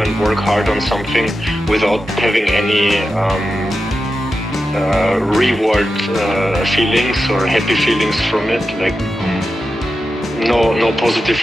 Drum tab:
HH |o-o-o-o-o-o-o-o-|o-o-o-o-o-o-o-o-|o-o-o-o-o-o-o-o-|o-o-o-o-o-o-o-o-|
SD |----o-------o---|----o-------o---|----o--o----o---|----o--o----o---|
BD |o-o---o-o-----o-|o-------o-------|o-----o---o-----|o-------o-------|

HH |o-o-o-o---------|o---o---o---o---|o---o---o---o---|
SD |----o---oooooooo|----o-------o---|----o-------o---|
BD |o-----o---------|o------oo-------|o------oo-------|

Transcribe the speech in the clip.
and work hard on something without having any um, uh, reward uh, feelings or happy feelings from it, like. Mm-hmm. Um, no no positive